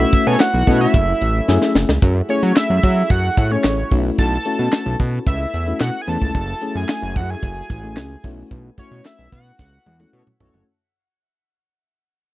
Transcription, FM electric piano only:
0.00 0.47 A3 medium
0.00 0.47 C#4 medium
0.00 0.47 E4 medium
0.00 0.47 F#4 medium
0.67 0.94 A3 loud
0.67 0.94 C#4 medium
0.67 0.94 E4 medium
0.67 0.94 F#4 medium
1.48 1.96 A3 medium
1.48 1.96 C#4 medium
1.48 1.96 E4 medium
1.48 1.96 G#4 loud
2.29 3.05 A3 medium
2.29 3.05 C#4 medium
2.29 3.05 E4 medium
2.29 3.06 G#4 medium
3.51 3.79 A3 medium
3.51 3.80 C#4 medium
3.51 3.80 E4 medium
3.51 3.80 G#4 medium
3.91 4.35 A3 medium
3.91 4.35 C#4 medium
3.91 3.98 D#4 medium
3.91 4.35 F#4 medium
3.98 4.38 E4 medium
4.45 5.21 A3 medium
4.45 5.22 C#4 medium
4.45 5.22 E4 medium
4.45 5.22 F#4 medium
5.67 5.96 A3 medium
5.67 5.96 C#4 medium
5.67 5.96 E4 medium
5.67 5.96 F#4 medium
6.07 6.35 A3 medium
6.07 6.35 C#4 medium
6.07 6.35 E4 medium
6.07 6.35 A4 medium
6.61 7.38 A3 medium
6.61 7.38 C#4 medium
6.61 7.38 E4 medium
6.61 7.38 G#4 medium
7.83 8.12 A3 medium
7.83 8.12 C#4 medium
7.83 8.12 E4 medium
7.83 8.12 G#4 medium
8.24 8.67 A3 medium
8.24 8.67 C#4 medium
8.24 8.67 E4 medium
8.24 8.68 F#4 loud
8.78 9.54 A3 medium
8.78 9.54 C#4 medium
8.78 9.54 E4 medium
8.78 9.54 F#4 medium
9.99 10.28 A3 medium
9.99 10.28 C#4 medium
9.99 10.28 E4 medium
9.99 10.28 F#4 loud
10.40 10.67 A3 medium
10.40 10.67 C#4 medium
10.40 10.67 E4 medium
10.40 10.68 F#4 loud

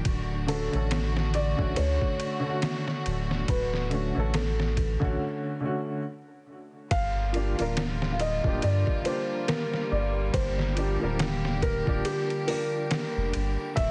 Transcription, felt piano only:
0.48 1.30 A4 medium
1.35 1.79 D5 loud
1.77 3.44 C#5 loud
3.50 4.37 B4 loud
4.35 5.23 A4 medium
6.91 8.11 F5 loud
8.12 8.19 F5 medium
8.20 8.64 D#5 loud
8.63 9.02 D5 medium
9.06 9.50 C5 medium
9.48 9.88 A#4 medium
9.92 10.36 D5 medium
10.34 11.16 C5 medium
11.63 12.02 A#4 loud
12.05 12.49 G4 loud
12.47 13.30 A#4 loud
13.76 13.90 E5 loud

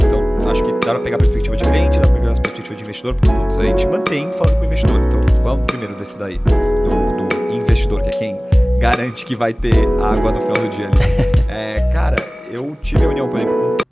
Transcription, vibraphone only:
0.00 0.37 G#4 medium
0.41 0.77 A4 medium
0.81 1.43 G#4 medium
1.48 2.00 C#5 medium
2.04 2.39 B4 medium
3.25 3.61 A4 medium
3.65 4.42 C#5 medium
4.47 4.83 C#5 medium
5.27 5.50 D#5 medium
6.49 6.85 G#4 medium
6.90 7.26 A4 medium
7.30 7.92 G#4 medium
7.97 8.52 C#5 medium
8.53 8.88 B4 medium
9.74 10.10 G#4 medium
10.14 10.91 B4 medium
10.95 11.31 B4 medium
11.76 11.98 D#5 medium
12.98 13.38 G#4 medium
13.38 13.74 A4 medium
13.79 13.83 G#4 medium

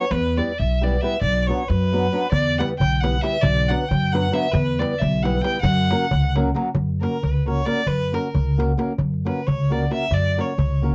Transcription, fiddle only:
0.00 0.13 C#5 loud
0.11 0.39 B4 loud
0.38 0.60 D5 medium
0.59 0.85 E5 medium
0.83 1.03 D5 medium
1.01 1.21 E5 loud
1.21 1.43 D5 loud
1.43 1.49 D5 medium
1.47 1.70 C#5 medium
1.68 2.31 B4 loud
2.32 2.57 D5 loud
2.59 2.68 F#5 medium
2.78 3.02 G5 loud
3.00 3.23 F#5 medium
3.22 3.43 E5 loud
3.42 3.70 D5 loud
3.69 3.90 F#5 medium
3.89 4.13 G5 loud
4.12 4.35 F#5 medium
4.34 4.54 E5 loud
4.52 4.81 B4 loud
4.80 5.00 D5 medium
4.99 5.24 E5 medium
5.23 5.43 F#5 medium
5.42 5.61 G5 loud
5.61 6.31 F#5 loud
7.01 7.24 A#4 medium
7.23 7.47 B4 medium
7.48 7.67 C#5 medium
7.65 7.89 D5 loud
7.87 8.16 B4 loud
8.14 8.59 A#4 medium
9.27 9.49 B4 medium
9.47 9.74 C#5 medium
9.72 9.91 D5 medium
9.93 10.15 E5 loud
10.13 10.42 D5 loud
10.41 10.84 C#5 medium

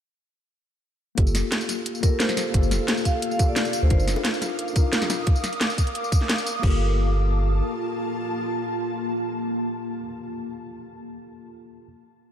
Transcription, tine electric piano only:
1.15 2.00 A#3 medium
1.15 2.01 F4 medium
1.15 2.01 G4 medium
1.20 2.02 A4 medium
2.01 2.50 A#3 medium
2.01 2.52 F4 medium
2.01 2.53 G4 medium
2.06 2.54 A4 medium
2.52 3.36 A#3 medium
2.52 3.37 F4 medium
2.52 3.38 G4 medium
2.57 3.39 A4 loud
3.37 3.87 A#3 medium
3.37 3.88 F4 medium
3.37 3.89 G4 medium
3.42 3.90 A4 loud
3.88 4.72 D4 medium
3.88 4.73 D#4 medium
3.88 4.74 F4 medium
3.93 4.75 A#4 medium
4.73 5.24 D4 medium
4.73 5.25 D#4 medium
4.73 5.25 F4 medium
4.78 5.26 A#4 loud
6.60 9.99 A#3 medium
6.60 10.02 F4 medium
6.64 10.04 G4 medium
6.64 10.07 A4 loud

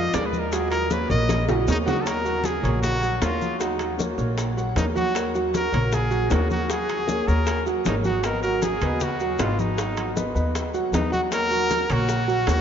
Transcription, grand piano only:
0.00 0.10 F4 medium
0.00 0.10 F5 medium
0.14 0.46 G#3 medium
0.14 0.46 G#4 medium
0.14 0.46 A#4 medium
0.53 0.84 F#3 medium
0.53 0.84 F#4 medium
0.53 0.85 F#5 medium
0.91 1.06 A#3 medium
0.91 1.06 A#4 medium
0.91 1.07 C#5 medium
1.09 1.41 A#3 medium
1.09 1.41 A#4 medium
1.09 1.41 C#5 medium
1.48 1.64 F#3 medium
1.48 1.64 F#4 medium
1.48 1.64 F#5 medium
1.68 1.84 A#3 medium
1.68 1.84 A#4 medium
1.68 1.84 C#5 medium
1.86 2.02 F#3 medium
1.86 2.02 F#4 loud
1.86 2.03 F#5 medium
2.05 2.21 A#3 medium
2.05 2.22 A#4 medium
2.05 2.22 C#5 medium
2.24 2.56 F#3 medium
2.24 2.57 F#4 medium
2.24 2.57 F#5 medium
2.63 2.95 A#3 medium
2.63 2.95 A#4 medium
2.63 2.95 C#5 medium
3.01 3.18 F#3 medium
3.01 3.18 F#4 medium
3.01 3.18 F#5 medium
3.22 3.53 A#3 medium
3.22 3.54 A#4 medium
3.22 3.54 C#5 medium
3.60 3.92 F#3 medium
3.60 3.92 F#4 medium
3.60 3.92 F#5 medium
3.97 4.14 A#3 medium
3.97 4.14 A#4 medium
3.97 4.15 C#5 medium
4.18 4.50 A#3 medium
4.18 4.50 A#4 medium
4.18 4.50 C#5 medium
4.57 4.73 F#3 medium
4.57 4.73 F#4 medium
4.57 4.73 F#5 medium
4.76 4.92 A#3 medium
4.76 4.93 A#4 medium
4.76 4.92 C#5 medium
4.95 5.11 F#3 medium
4.95 5.11 F#4 medium
4.95 5.12 F#5 loud
5.15 5.31 A#3 medium
5.15 5.31 A#4 medium
5.15 5.32 C#5 medium
5.35 5.66 F#3 medium
5.35 5.67 F#4 medium
5.35 5.67 F#5 medium
5.72 6.04 A#3 medium
5.72 6.04 A#4 medium
5.72 6.04 C#5 medium
6.10 6.27 F#3 medium
6.10 6.27 F#4 medium
6.10 6.27 F#5 medium
6.30 6.62 A#3 medium
6.30 6.62 A#4 medium
6.30 6.62 C#5 medium
6.68 7.00 F#3 medium
6.68 7.01 F#4 medium
6.68 7.01 F#5 medium
7.09 7.24 A#3 medium
7.09 7.24 A#4 medium
7.09 7.25 C#5 medium
7.27 7.59 A#3 medium
7.27 7.59 A#4 medium
7.27 7.59 C#5 medium
7.66 7.82 F#3 medium
7.66 7.82 F#4 medium
7.66 7.82 F#5 medium
7.87 8.02 A#3 medium
7.87 8.02 A#4 medium
7.87 8.02 C#5 medium
8.05 8.21 F#3 medium
8.05 8.21 F#4 medium
8.05 8.21 F#5 medium
8.25 8.40 B3 medium
8.25 8.40 B4 medium
8.25 8.41 D#5 medium
8.44 8.75 F#3 medium
8.44 8.75 F#4 medium
8.44 8.75 F#5 medium
8.83 9.14 B3 medium
8.83 9.14 B4 medium
8.83 9.14 D#5 medium
9.21 9.36 F#3 medium
9.21 9.36 F#4 medium
9.21 9.37 F#5 medium
9.39 9.71 B3 medium
9.39 9.71 B4 medium
9.39 9.71 D#5 medium
9.77 10.09 F#3 medium
9.77 10.09 F#4 medium
9.77 10.09 F#5 medium
10.16 10.32 B3 medium
10.16 10.32 B4 medium
10.16 10.32 D#5 medium
10.35 10.67 B3 medium
10.35 10.67 B4 medium
10.35 10.67 D#5 medium
10.74 10.90 F#3 medium
10.74 10.90 F#4 medium
10.74 10.90 F#5 medium
10.93 11.09 B3 medium
10.93 11.09 B4 medium
10.93 11.10 D#5 medium
11.12 11.28 F#3 medium
11.12 11.28 F#4 medium
11.12 11.28 F#5 loud
11.31 11.47 A#3 medium
11.31 11.47 A#4 medium
11.31 11.48 C#5 medium
11.51 11.83 F#3 medium
11.51 11.83 F#4 medium
11.51 11.83 F#5 medium
11.90 12.21 A#3 medium
11.90 12.21 A#4 medium
11.90 12.22 C#5 medium
12.28 12.44 F#3 medium
12.28 12.44 F#4 medium
12.28 12.44 F#5 medium
12.47 12.60 A#3 medium
12.47 12.60 A#4 medium
12.47 12.60 C#5 medium

